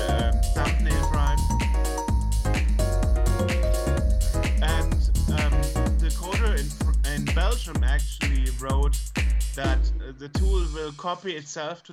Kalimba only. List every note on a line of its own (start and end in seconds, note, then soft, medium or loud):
0.09 0.22 F5 medium
1.03 1.17 A#5 medium
1.27 1.40 A#5 medium
1.50 1.95 A#5 medium
1.98 2.14 A#5 medium
2.79 2.95 D#5 medium
3.39 3.53 C5 loud
3.63 3.77 D#5 loud